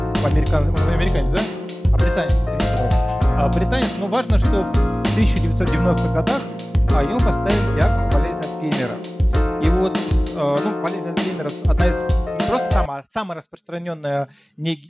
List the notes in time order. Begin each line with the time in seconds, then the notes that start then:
Already playing: A1 F3 C#4 D#4 F#4 A4
0.15 G#1, snare, closed hi-hat, tambourine
0.31 kick
0.46 F#1, closed hi-hat
0.74 F1 F3 D#4 F#4 A4, closed hi-hat
1.08 closed hi-hat
1.37 snare, closed hi-hat, tambourine
1.69 closed hi-hat
1.85 G#1, kick
1.98 F3 D#4 F#4 C5, kick, closed hi-hat
2.29 A1, kick, closed hi-hat
2.47 A4 D#5
2.60 G#1 C5 F5, snare, closed hi-hat, tambourine
2.77 C5 F#5, closed hi-hat
2.90 A1 D#5 A5, kick, snare, closed hi-hat
3.08 F#5 C6
3.20 A#1 A#2 F3 C#4 G#4, kick, closed hi-hat
3.53 closed hi-hat
3.82 snare, closed hi-hat, tambourine
4.14 closed hi-hat
4.30 G#1, kick
4.42 A#2 F3 C#4 D#4, kick, closed hi-hat
4.73 A#1 A#2 F3 C#4 G#4, kick, closed hi-hat
5.05 G#1, snare, closed hi-hat, tambourine
5.21 kick
5.36 G#1, closed hi-hat
5.64 A#1 A#2 F3 C#4 A#4, closed hi-hat
5.98 closed hi-hat
6.27 snare, closed hi-hat, tambourine
6.59 closed hi-hat
6.75 G#1, kick
6.88 A#2 F3 C#4 G#4, kick, closed hi-hat
7.19 A#1 A#2 F3 C#4 F4, kick, closed hi-hat
7.50 G#1 F4 A#4, snare, closed hi-hat, tambourine
7.67 G#4 C#5
7.80 F#1 A#4 F5, kick, snare, closed hi-hat
7.98 F5 A#5
8.09 F3 D#4 F#4 A4, kick, closed hi-hat
8.43 closed hi-hat
8.72 snare, closed hi-hat, tambourine
9.04 closed hi-hat
9.20 kick
9.33 F3 D#4 F#4 A4, kick, closed hi-hat
9.62 F3 D#4 F#4 A4, kick, closed hi-hat
9.95 snare, closed hi-hat, tambourine
10.11 kick
10.26 closed hi-hat
10.54 F3 D#4 F#4 A4, closed hi-hat
10.88 closed hi-hat
11.17 snare, closed hi-hat, tambourine
11.49 closed hi-hat
11.65 kick
11.77 F3 D#4 F#4 C5, kick, closed hi-hat
12.09 kick, closed hi-hat
12.26 A4 D#5
12.40 C5 F5, snare, closed hi-hat, tambourine
12.57 C5 F#5, closed hi-hat
12.71 D#5 A5, kick, snare, closed hi-hat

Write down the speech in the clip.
американ... он американец, да? А британец, извините, пожалуйста. А, британец, но важно, что в 1990-х годах а, ему поставили диагноз болезнь Альцгеймера. И вот, э, ну, болезнь Альцгеймера одна из, не просто самая, а самое распространенное не-